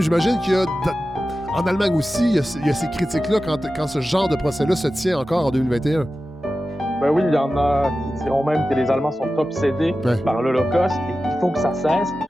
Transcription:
Already playing: D2 A2 D6
0.19 B1 G5
0.50 B2
0.67 B5
0.82 G#5
1.15 C2 G5
1.48 G2 A#5
1.81 D#5
2.14 A#1 D5
2.47 A#2
2.63 G5
2.81 F5
3.14 C2 D#5
3.47 C3
3.64 F5
4.21 D2 F5
4.59 A2 F#5
5.36 D2
5.71 D3
6.43 G1 G2 D5
6.80 A#3 G4 G5
7.16 D3 A#3 G4 D#5
7.50 D1 D2 D5
7.84 A#3 G4 A5
8.21 D3 A#3 G4 G5
8.55 G1 G2 F#5
8.71 E5
8.89 A3 E4
9.22 E3 A3 E4 D5
9.56 G1 G2 C#5
9.89 A3 E4
10.23 E3 A3 E4
10.57 F#1 F#2 D5
10.72 F#5
10.90 C4 D4 A5
11.24 A3 C4 D4 F#5
11.55 F#1 F#2 D5
11.89 C4 D4 A#5
12.21 A3 C4 D4 A5

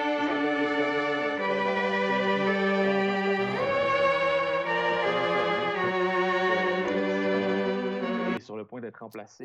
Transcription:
Already playing: D4 A4 F#5
0.30 A4 D5 F#5
1.40 G3 B4 D5 G5
2.46 A4
2.84 G4
3.59 E3 C#5
4.66 F3 A#4 D5 G#5
5.02 G#4
5.76 F#3 F#4 C#5 A#5
6.86 G3 D4 B4 D5
7.63 B3
8.03 F#3 A#3 C#5 F#5

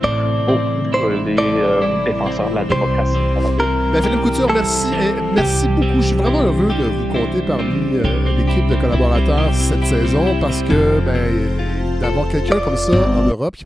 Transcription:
Already playing: C3 E3 C4 E4
0.03 A1 A2 G3 C4 A4 D5
0.48 C4
0.93 E4 C5
1.37 C4 A4 D5
1.82 E4
2.26 C4
2.69 C2 C3 G3 G4 C5
3.15 G3 C4
3.59 C4 E4 A#4
4.04 G3 G4
4.48 C4 E4 A4
4.92 G3 C4
5.36 C2 C3 G3 D4 G4
5.82 G3 C4
6.26 C4 E4
6.70 G3 G4
7.14 C4 E4
7.59 G3 C4
8.02 C2 C3 G3 E4 G4 C5 G5
8.26 C4
8.48 E4 G4
8.71 G3 C4
8.92 C2 E4
9.15 G3 C4
9.38 C3 G3 G4
9.60 C4
9.82 E4 G4
10.04 G3 C4
10.26 E4
10.49 G3 C4
10.70 F1 F3 F4 A4 C5 A5
11.15 C4
11.59 F4
12.04 A4
12.48 F4 D5
12.93 G1 C4

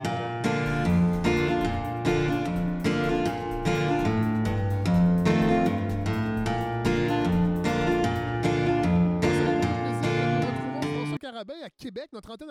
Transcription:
0.05 A#2
0.44 D3 A#3 D4 F4
0.85 F2
1.24 D3 A#3 D4 F4
1.48 D4 F4
1.65 A#2
2.05 D3 A#3 D4 F4
2.28 D4 F4
2.45 F2
2.84 D3 A#3 D4 F4
3.09 D4 F4
3.26 A#2
3.65 D3 A#3 D4 F4
3.88 D4 F4
4.05 A2
4.45 G2
4.85 F2
5.25 D#3 A3 C4 F4
5.49 C4 F4
5.66 G2
6.06 A2
6.46 A#2
6.85 D3 A#3 D4 F4
7.08 D4 F4
7.25 F2
7.64 D3 A#3 D4 F4
7.87 D4 F4
8.04 A#2
8.43 D3 A#3 D4 F4
8.66 D4 F4
8.83 F2
9.22 D3 A#3 D4 F4
9.46 D4 F4
9.62 A#2
10.03 D3 A#3 D4 F4
10.42 C3
10.82 D3

